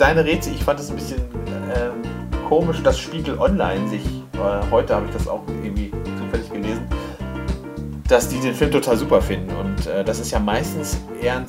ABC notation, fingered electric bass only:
X:1
M:4/4
L:1/16
Q:"Swing 16ths" 1/4=105
K:Gdor
V:1 name="Fingered electric bass" clef=bass
G,,,2 G,,,3 z D,,2 z G,,, G,,2 z2 =B,,,2 | C,,2 C,,3 z D,,2 z C,, C,2 C, z C,, ^F,,, | G,,,2 G,,,3 z D,,2 z G,,, G,,2 z2 =B,,,2 | C,,2 C,,3 z D,,2 z C,, C,2 C, z C,, ^F,,, |
G,,,2 G,,,3 z D,,2 z G,,, G,,2 z2 =B,,,2 |]